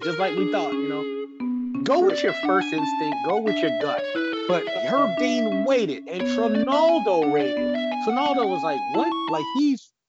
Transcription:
<<
  \new Staff \with { instrumentName = "Lead electric guitar" } { \time 7/8 \key b \dorian \tempo 4 = 88 ais'16 gis'4. r4 r16 d''16 e''16 | fis''16 gis''16 a''8 gis''16 fis''16 e''8 d''16 cis''16 b'16 a'16 gis'16 e''16~ | e''4~ e''16 r8. cis''8 d''16 e''16 gis''8 | fis''16 d''8 e''16 gis''16 fis''16 fis''16 gis''8. a''16 cis'''16 b''8 | }
  \new Staff \with { instrumentName = "Marimba" } { \time 7/8 \key b \dorian r8 d'8 cis'4 b8 cis'4 | d'8 cis'4 d'4 e'4 | r8 d'8 cis'4 b8 cis'4 | d'8 b4 cis'4 e'4 | }
>>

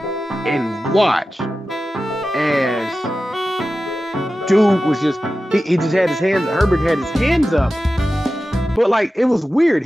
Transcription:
<<
  \new Staff \with { instrumentName = "Clean electric guitar" } { \time 4/4 \key b \dorian \tempo 4 = 110 <g' b' e''>16 r8 <g' b' fis''>16 r8 <g' b' e''>16 r8. <g' b' e''>16 r16 <g' b' e''>16 r8 <g' b' e''>16 | <a' cis'' e''>16 r8 <a' cis'' e''>16 r8 <a' cis'' e''>16 r8. <a' cis'' e''>16 <a' cis'' fis''>16 <a' cis'' e''>16 r16 <a' cis'' e''>16 r16 | <a' cis'' e''>16 r8 <a' cis'' fis''>16 r8 <a' cis'' e''>16 r8. <a' cis'' e''>16 r16 <a' cis'' e''>16 r8 <a' cis'' e''>16 | <g' b' e''>16 r8 <g' b' e''>16 r8 <g' b' e''>16 r8. <g' b' e''>16 <g' b' fis''>16 <g' b' e''>16 r16 <g' b' e''>16 r16 | }
  \new Staff \with { instrumentName = "Tenor saxophone" } { \time 4/4 \key b \dorian r1 | r1 | r2 a'16 r8 a'16 r8 a'8~ | a'16 r2. r8. | }
  \new Staff \with { instrumentName = "Tenor saxophone" } { \time 4/4 \key b \dorian e'2~ e'16 r8. e'8 a'8 | g'8 g'16 fis'16 e'16 fis'16 b8 fis'8 e'4 fis'16 fis'16~ | fis'2~ fis'16 r8. e'8 a'8 | g'8 g'16 e'16 d'16 e'16 c'8 e'8 d'4 e'16 e'16 | }
  \new Staff \with { instrumentName = "Clav" } { \time 4/4 \key b \dorian r8 <c g b d' e'>8 r8 <c g b d' e'>8 r8 <c g b d' e'>8 r8 <c g b d' e'>8 | r8 <b, fis a cis' e'>8 r8 <b, fis a cis' e'>8 r8 <b, fis a cis' e'>8 r8 <b, fis a cis' e'>8 | r8 <b, fis a cis' e'>8 r8 <b, fis a cis' e'>8 r8 <b, fis a cis' e'>8 r8 <b, fis a cis' e'>8 | r8 <g b d' e'>8 r8 <g b d' e'>8 r8 <g b d' e'>8 r8 <g b d' e'>8 | }
  \new Staff \with { instrumentName = "Fingered electric bass" } { \clef bass \time 4/4 \key b \dorian r1 | r1 | r1 | c,8 r8 b,,8 r16 a,,16 r8 g,,8 r8 b,,16 b,,16 | }
  \new DrumStaff \with { instrumentName = "Drums" } \drummode { \time 4/4 r4 r4 r4 r4 | r4 r4 r4 r4 | r4 r4 r4 r4 | <hh bd>8 hh8 <hh sn>8 hh16 bd16 hh16 <hh bd>16 <hho bd>16 sn16 <hh sn>16 sn16 hh8 | }
>>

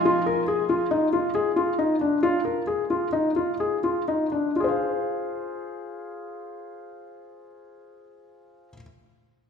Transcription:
\new Staff \with { instrumentName = "Felt piano" } { \time 5/4 \key f \dorian \tempo 4 = 121 f'8 bes'8 aes'8 f'8 ees'8 f'8 aes'8 f'8 ees'8 d'8 | f'8 bes'8 aes'8 f'8 ees'8 f'8 aes'8 f'8 ees'8 d'8 | <f' aes' c'' f''>1~ <f' aes' c'' f''>4~ | <f' aes' c'' f''>1~ <f' aes' c'' f''>4 | }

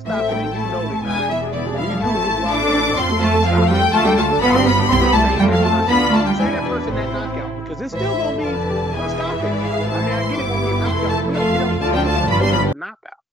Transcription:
<<
  \new Staff \with { instrumentName = "Violin section" } { \time 2/4 \key a \minor \tempo 4 = 124 e''8 g''8 a''4 | gis''8 e''8 d''8 f''8 | a''4 d'''4 | c'''8 a''8 f''8 g''8 |
a''16 g''16 a''8 b''16 c'''16 b''8 | c'''16 b''16 a''8 g''16 f''16 a''8 | b''8 a''16 g''16 gis''8 b'8 | c''4 r4 |
e''4 a''4 | gis''8 e''8 d''8 f''8 | a''8 c'''8 d'''4 | c'''8 a''8 f''4 |
a''16 g''16 a''8 b''16 c'''16 b''8 | }
  \new Staff \with { instrumentName = "Violin section" } { \time 2/4 \key a \minor << { e''8 g''8 a''4 | gis''8 e''8 d''8 f''8 | a''4 d'''4 | c'''8 a''8 f''8 g''8 |
a''16 g''16 a''8 b''16 c'''16 b''8 | c'''16 b''16 a''8 g''16 f''16 a''8 | b''8 a''16 g''16 gis''8 b'8 | c''4 r4 |
c''4 d''4 | e''2 | c''4 c''8 b'8~ | b'4 a'4 |
d''16 f''16 d''16 f''16 d''16 b'16 d''16 b'16 | } \\ { r2 | r2 | r2 | r2 |
r2 | r2 | r2 | r2 |
c''4 b'4 | b'2 | c''4 g'4 | a'4 a'4 |
f'16 a'16 f'16 a'16 b'16 g'16 b'16 g'16 | } >> }
  \new Staff \with { instrumentName = "Viola section" } { \time 2/4 \key a \minor << { e'16 a'16 e'16 a'16 e'16 a'16 e'16 a'16 | e'16 gis'16 e'16 gis'16 e'16 gis'16 e'16 gis'16 | e'16 a'16 e'16 a'16 e'16 a'16 e'16 a'16 | f'16 a'16 f'16 a'16 f'16 a'16 f'16 a'16 |
f'16 a'16 f'16 a'16 f'16 g'16 f'16 g'16 | e'16 g'16 e'16 g'16 f'16 a'16 f'16 a'16 | f'4 e'4 | e'4. r8 |
e'4 f'8 g'8 | gis'4 gis'4 | e'4 e'4~ | e'4 f'4 |
f'16 d'16 f'16 d'16 f'16 d'16 f'16 d'16 | } \\ { a16 c'16 a16 c'16 a16 c'16 a16 c'16 | b16 d'16 b16 d'16 b16 d'16 b16 d'16 | a16 c'16 a16 c'16 a16 c'16 a16 c'16 | c'16 a16 c'16 a16 c'16 a16 c'16 a16 |
a16 d'16 a16 d'16 b16 d'16 b16 d'16 | g16 c'16 g16 c'16 a16 c'16 a16 c'16 | d'4 d'4 | c'4. r8 |
e8 d4. | e2 | e4 b4 | a4 a4 |
d16 f16 d16 f16 f16 g16 f16 g16 | } >> }
  \new Staff \with { instrumentName = "Cello section" } { \clef bass \time 2/4 \key a \minor e8 g8 a4 | gis8 e8 d8 f8 | a4 d'4 | c'8 a8 f8 g8 |
a16 g16 a8 b16 c'16 b8 | c'16 b16 a8 g16 f16 a8 | b8 a16 g16 gis8 b,8 | c4 r4 |
a,4 f,4 | e,4 gis,4 | a,4 g,4 | f,2 |
d,4 g,4 | }
  \new Staff \with { instrumentName = "Double bass section" } { \clef bass \time 2/4 \key a \minor a,,2 | e,,2 | a,,2 | f,2 |
d,4 g,,4 | c,4 f,4 | d,4 e,4 | a,,4. r8 |
a,,4 f,,4 | e,,4 gis,,4 | a,,4 g,,4 | f,,2 |
d,4 g,,4 | }
>>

